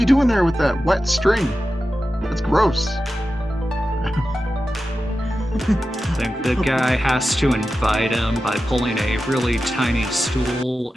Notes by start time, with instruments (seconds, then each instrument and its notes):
Already playing: sub bass A1, grand piano A3 F4 G4 E5, analog synth pad A3 F4
0.02 synth arpeggio sound E5
0.12 synth arpeggio sound F5
0.24 synth arpeggio sound C5
0.33 synth arpeggio sound E5, synth pluck A5
0.45 synth arpeggio sound E5
0.54 synth arpeggio sound A4, synth pluck G5
0.66 synth arpeggio sound A4, synth pluck G5
0.75 synth arpeggio sound A5
0.87 synth arpeggio sound E5
0.97 synth arpeggio sound F5
1.08 synth arpeggio sound C5
1.18 synth pluck E5, synth arpeggio sound E5
1.29 synth arpeggio sound E5
1.39 synth arpeggio sound A4, synth pluck D5, clap
1.50 synth arpeggio sound A4
1.60 synth arpeggio sound A5
1.71 synth arpeggio sound E5
1.81 synth arpeggio sound F5
1.93 synth arpeggio sound C5
2.02 synth arpeggio sound E5
2.14 synth arpeggio sound E5
2.21 sub bass A1, analog synth pad D3 E4, grand piano A3 E4 B4, synth arpeggio sound A4
2.25 grand piano D5
2.35 synth arpeggio sound A4
2.44 synth arpeggio sound A5
2.56 synth arpeggio sound D5
2.66 synth arpeggio sound E5
2.77 synth arpeggio sound B4
2.87 synth arpeggio sound D5, synth pluck G5
2.98 synth arpeggio sound D5
3.08 synth arpeggio sound A4, synth pluck G5, clap
3.19 synth arpeggio sound A4
3.29 synth arpeggio sound A5
3.40 synth arpeggio sound D5
3.50 synth arpeggio sound E5
3.61 synth arpeggio sound B4
3.71 synth arpeggio sound D5, synth pluck A5
3.83 synth arpeggio sound D5
3.92 synth arpeggio sound A4
4.04 synth arpeggio sound A4
4.13 synth arpeggio sound A5, synth pluck B5
4.25 synth arpeggio sound D5
4.34 synth arpeggio sound E5, synth pluck G5
4.46 synth arpeggio sound B4
4.56 synth arpeggio sound D5
4.67 synth pluck D5, synth arpeggio sound D5
4.77 synth arpeggio sound A4, clap, swell
4.88 synth arpeggio sound A4
4.98 synth arpeggio sound A4
5.09 synth arpeggio sound A4
5.19 synth arpeggio sound E5
5.30 synth arpeggio sound A5
5.40 synth arpeggio sound B4
5.52 synth arpeggio sound A4
5.59 sub bass A1, analog synth pad C3 A3 G4, grand piano A3 E4 G4, supersaw synth C4 G4 A4 E5 A5, kick, clap, closed hi-hat, riser
5.63 grand piano C5
5.82 closed hi-hat, high woodblock
5.94 closed hi-hat
5.99 closed hi-hat
6.04 kick, clap, closed hi-hat
6.15 closed hi-hat
6.20 closed hi-hat
6.25 sub bass A1, supersaw synth C4 G4 A4 E5 G5, synth pluck G5, closed hi-hat
6.46 synth pluck G5, kick, clap, closed hi-hat
6.65 grand piano A3 E4 G4, supersaw synth C4 G4 A4 E5 B5, closed hi-hat, high woodblock
6.69 grand piano C5
6.78 closed hi-hat
6.83 closed hi-hat
6.88 kick, clap, closed hi-hat
7.09 supersaw synth C4 G4 A4 E5 A5, synth pluck A5, closed hi-hat
7.21 supersaw synth C4 G4 A4 E5 A5
7.28 grand piano A3 E4 G4, supersaw synth C4 G4 A4 E5 A5, synth pluck G5, kick, clap, closed hi-hat
7.32 grand piano C5
7.42 synth pluck G5
7.51 closed hi-hat
7.63 closed hi-hat
7.68 closed hi-hat
7.73 kick, clap, closed hi-hat
7.84 closed hi-hat
7.89 closed hi-hat
7.94 supersaw synth C4 G4 A4 E5 B5, synth pluck E5, closed hi-hat
8.15 supersaw synth C4 G4 A4 E5 B5, synth pluck D5, kick, clap, closed hi-hat
8.34 grand piano A3 E4 G4 C5, supersaw synth C4 G4 A4 E5 G5, closed hi-hat, high woodblock
8.47 closed hi-hat
8.52 closed hi-hat
8.57 supersaw synth C4 G4 A4 E5 B5, kick, clap, closed hi-hat
8.78 sub bass A2, supersaw synth C4 G4 A4 E5 A5, closed hi-hat
8.97 analog synth pad D3 C4 F4, supersaw synth C4 F4 A4 D5 A5, grand piano D4 F4 C5, kick, clap, closed hi-hat
9.21 clap, closed hi-hat, high woodblock
9.32 closed hi-hat
9.37 closed hi-hat
9.42 kick, clap, closed hi-hat
9.53 closed hi-hat
9.58 closed hi-hat
9.63 supersaw synth C4 F4 A4 D5 G5, synth pluck G5, clap, closed hi-hat
9.82 supersaw synth C4 F4 A4 D5 A5, grand piano D4 F4, kick, clap, closed hi-hat
9.86 grand piano C5
10.05 clap, closed hi-hat, high woodblock
10.16 closed hi-hat
10.21 closed hi-hat
10.26 kick, clap, closed hi-hat
10.47 supersaw synth C4 F4 A4 D5 G5, synth pluck G5, clap, closed hi-hat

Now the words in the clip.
you doing there with that wet string? That's gross. I think the guy has to invite him by pulling a really tiny stool